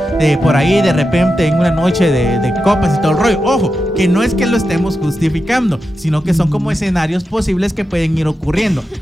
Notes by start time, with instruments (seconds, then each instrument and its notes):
Already playing: handpan B4
0.00 bansuri D5, handpan G5
0.12 handpan E4, bansuri E5
0.27 bansuri G5
0.40 handpan C3 B3 G5, bansuri E5
0.55 bansuri G5, handpan G5
0.70 bansuri E5, handpan E5
0.85 handpan B3, bansuri D5
0.99 bansuri E5
1.16 handpan E5
1.47 handpan E5
1.61 handpan E5
1.78 handpan G5
1.91 handpan A4
2.22 handpan G3, bansuri G5
2.55 handpan E5
2.73 handpan G3 D5
2.88 handpan B4
3.07 handpan A4 B4
3.23 handpan G4
3.42 handpan A4
3.58 handpan G4 B4
3.78 handpan A4
3.95 handpan E4 G4
4.16 handpan E4
4.32 handpan G3
4.38 handpan G4
4.42 handpan G5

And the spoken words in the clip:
eh, por ahí de repente en una noche de, de copas y todo el rollo. Ojo, que no es que lo estemos justificando, sino que son como escenarios posibles que pueden ir ocurriendo.